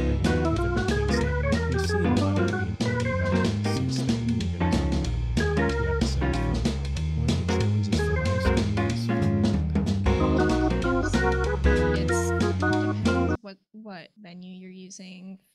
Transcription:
Already playing: C#2 F3 B3 D#4
0.22 D#2 F3 F#4, snare, hi-hat pedal, ride
0.26 B3 D#4
0.45 E4, ride
0.56 B1 F4, ride
0.75 B1 F#4, snare
0.87 C#2 G#4, snare, hi-hat pedal, ride
1.08 D3 G#3 B3 F4, ride
1.13 A#4
1.19 D2, ride
1.24 B4
1.43 C#5
1.52 E2 A#4, snare, hi-hat pedal, ride
1.72 G4, ride
1.84 F2, ride
1.89 G#4
2.04 D3 G#3 B3 F4
2.09 B3
2.15 G2, snare, hi-hat pedal, ride
2.21 D4
2.36 F#3 A#3 C4 F4, ride
2.47 G#2, ride
2.53 F#4
2.67 G#2
2.80 A#2, snare, hi-hat pedal, ride
2.85 B4
3.00 ride
3.05 C5
3.12 F#2
3.24 snare
3.32 F#3 A#3 C4, snare
3.44 G#2, snare, hi-hat pedal, ride
3.64 A#3 D#4 G4, ride
3.76 C3, ride
3.88 snare
3.96 snare, ride
4.08 A#2, snare, hi-hat pedal, ride
4.28 ride
4.40 F2, ride
4.60 F3 C#4 D#4 A4
4.71 C#2, snare, hi-hat pedal, ride
4.92 snare, ride
5.04 A#1, ride
5.35 D#2, snare, hi-hat pedal, ride
5.40 G#4
5.57 G#3 C#4 F4 A#4, ride
5.68 C#2, ride
6.00 C2, snare, hi-hat pedal, ride
6.21 D#3 G3 C#4 F4
6.32 A#1 D#3 G3 C#4 F4, ride
6.53 snare
6.64 C#2, snare, hi-hat pedal, ride
6.85 ride
6.96 D#2, ride
7.28 F2, snare, hi-hat pedal, ride
7.48 G#3 C4 F#4 A#4, ride
7.60 G#2, ride
7.92 D#2, snare, hi-hat pedal, ride
7.99 G#4
8.16 C5
8.25 F#2, snare, ride
8.45 G#3 C4 F#4 A#4, kick
8.56 G#2, snare, hi-hat pedal, ride
8.77 G#3 C#4 F4, ride
8.88 A#2, ride
9.09 G#3 C#4 F4
9.21 G#2, hi-hat pedal, mid tom
9.44 snare
9.52 D#2, high tom
9.75 high tom
9.84 G2, snare, hi-hat pedal
10.06 G#3 C4 F#4 A#4, kick, crash
10.17 D#2 D#4
10.21 C4
10.38 D#4 F#4, snare
10.49 B1, snare, hi-hat pedal, ride
10.70 F#3 A#3 C4, ride
10.81 A#1 C4 F4, ride
10.91 G#1
11.03 F#1 D#4 F#4
11.13 C2 F#3 A#3 C4 F#4 A#4, snare, hi-hat pedal, ride
11.32 ride
11.43 C#2 G#4 B4, ride
11.64 F3 B3 D#4 G#4 B4, kick, crash
11.76 D#2, hi-hat pedal
11.96 ride
12.07 F2 F4 A#4, ride
12.39 F#2 F4 G#4, snare, hi-hat pedal, ride
12.60 D#4 F#4, ride
12.70 G#2, ride
13.03 F2 A#3 C4, snare, hi-hat pedal, ride
13.08 C4 F4
13.29 D#4 F#4

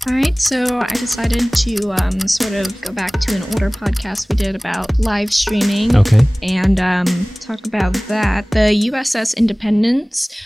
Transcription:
0.08 closed hi-hat
0.23 kick
0.37 closed hi-hat
0.52 closed hi-hat
0.66 closed hi-hat
0.81 cross-stick
0.95 snare, closed hi-hat
1.10 closed hi-hat
1.24 kick, closed hi-hat
1.39 snare
1.53 kick, closed hi-hat
1.69 closed hi-hat
1.82 closed hi-hat
1.98 kick
2.11 closed hi-hat
2.40 snare, closed hi-hat
2.70 closed hi-hat
2.99 closed hi-hat
3.14 kick, cross-stick
3.28 snare, closed hi-hat
3.43 closed hi-hat
3.57 kick, closed hi-hat
3.86 kick, closed hi-hat
4.02 closed hi-hat
4.15 closed hi-hat
4.31 kick
4.44 closed hi-hat
4.74 closed hi-hat
4.89 kick
5.03 closed hi-hat
5.32 closed hi-hat
5.47 cross-stick
5.61 snare, closed hi-hat
5.76 closed hi-hat
5.90 kick, closed hi-hat
6.05 snare
6.19 kick, closed hi-hat
6.35 closed hi-hat
6.48 closed hi-hat
6.64 kick
6.77 closed hi-hat
7.06 snare, closed hi-hat
7.36 closed hi-hat
7.65 closed hi-hat
7.80 kick, cross-stick
7.94 snare, closed hi-hat
8.09 closed hi-hat
8.23 kick, closed hi-hat
8.52 kick, closed hi-hat
8.68 closed hi-hat
8.81 closed hi-hat

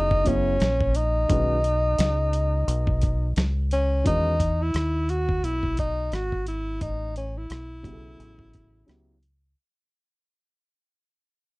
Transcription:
Already playing: F#1 C#3 F#3 B3 D#4 E4 G#4
0.11 kick
0.24 C#3 F#3 B3 C#4 E4 F#4, kick, closed hi-hat
0.60 A#1, snare, closed hi-hat
0.81 kick
0.95 D#4, closed hi-hat
1.28 B1 D#3 G#3 C#4 F#4 B4, kick, closed hi-hat
1.64 closed hi-hat
1.98 C#2, snare, closed hi-hat
2.33 closed hi-hat
2.68 B1, closed hi-hat
2.87 kick
3.02 kick, closed hi-hat
3.36 C#2, snare, closed hi-hat
3.71 C#4, closed hi-hat
4.04 E2 D#3 G#3 C#4 D#4 F#4 B4, kick, closed hi-hat
4.40 kick, closed hi-hat
4.62 E4
4.74 D#2, cross-stick, closed hi-hat
5.09 F#4, closed hi-hat
5.29 kick
5.43 B1 E4, closed hi-hat
5.63 kick
5.77 D#4, kick, closed hi-hat
6.12 G#1 F#4, cross-stick, closed hi-hat
6.32 kick
6.47 E4, closed hi-hat
6.81 A1 D#4, kick, closed hi-hat
7.16 C#4, closed hi-hat
7.37 E4
7.50 B1, cross-stick, closed hi-hat
7.83 C#3 F#3 B3 E4 G4, kick, closed hi-hat
7.93 A4
8.19 A1, closed hi-hat
8.39 kick
8.54 kick, closed hi-hat
8.86 C#2 C#3 F#3 B3 E4 G4, cross-stick, closed hi-hat
9.23 closed hi-hat

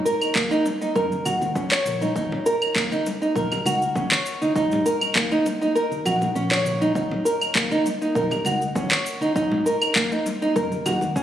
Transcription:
0.05 A#4, cabasa
0.22 cabasa, claves
0.35 A#3, kick, clap, cabasa
0.51 D#4, cabasa
0.66 high bongo, cabasa
0.81 D#4, high bongo, cabasa
0.96 F#2 A#4, kick, cabasa
1.12 high conga, cabasa
1.25 D#2 F#4, low conga, cabasa, claves
1.42 high bongo, high conga, cabasa
1.55 C#4, kick, cabasa
1.72 C#5, clap, cabasa
1.85 A#1, high conga, cabasa
2.01 D#4, high bongo, cabasa
2.16 D#2 D#4, kick, cabasa
2.32 low conga
2.46 A#4, cabasa
2.62 cabasa, claves
2.75 A#3, kick, clap, cabasa
2.92 D#4, high conga, cabasa
3.06 high bongo, cabasa
3.22 D#4, cabasa
3.36 A#1 A#4, kick, cabasa
3.52 high conga, low conga, cabasa, claves
3.66 C#2 F#4, high bongo, cabasa, claves
3.82 cabasa
3.96 D#2 C#4, kick, high conga, cabasa
4.12 C#5, clap, cabasa
4.26 cabasa
4.41 D#4, high conga, cabasa
4.56 D#4, kick, cabasa
4.71 G#2, low conga, cabasa
4.86 A#4, cabasa
5.01 high bongo, cabasa, claves
5.15 A#3, kick, clap, cabasa
5.32 D#4, high conga, cabasa
5.46 high bongo, cabasa
5.61 D#4, high bongo, cabasa
5.75 A#4, cabasa
5.92 high conga, cabasa
6.05 A#1 F#4, low conga, cabasa, claves
6.22 high bongo, high conga, cabasa
6.35 A#1 C#4, cabasa
6.51 C#5, clap, high conga, cabasa
6.66 high conga, cabasa
6.81 D#4, high bongo, cabasa
6.95 D#2 D#4, kick, cabasa
7.11 low conga
7.25 A#4, cabasa
7.42 cabasa, claves
7.55 A#3, kick, clap, cabasa
7.71 D#4, high conga, cabasa
7.86 high bongo, cabasa
8.02 D#4, cabasa
8.15 A#1 A#4, kick, cabasa
8.31 high conga, low conga, cabasa, claves
8.45 C#2 F#4, high bongo, cabasa, claves
8.62 cabasa
8.75 D#2 C#4, kick, high conga, cabasa
8.91 C#5, clap, cabasa
9.06 cabasa
9.21 D#4, high conga, cabasa
9.36 D#4, kick, cabasa
9.52 G#2, low conga
9.66 A#4, cabasa
9.82 cabasa, claves
9.96 A#3, kick, clap, cabasa
10.12 D#4, cabasa
10.26 high bongo, cabasa
10.42 D#4, high bongo, cabasa
10.56 F#2 A#4, kick, cabasa
10.72 high conga, cabasa
10.86 D#2 F#4, low conga, cabasa, claves
11.01 high bongo, high conga, cabasa
11.16 C#4, kick, cabasa

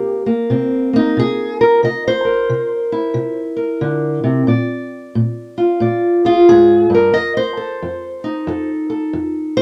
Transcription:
Already playing: C3 A#3 G4
0.26 A#3
0.50 C3 C4
0.93 A#3 D#4
1.17 C3 G#4
1.61 A#4
1.83 C3 D#5
2.08 C5
2.25 A#4
2.49 C3
2.92 E4
3.14 C3
3.56 A#4
3.81 D3
4.24 C3
4.47 A#2 D5
5.15 A#2
5.58 F4
5.80 A#2 D5
6.25 F4 G#4
6.49 G#2 G#4
6.90 G2
6.94 A#4
7.14 F2 D#5
7.37 C5
7.57 A4
7.82 F2
8.24 D#4
8.47 F2 A4
8.90 A4
9.13 F2
9.57 C5

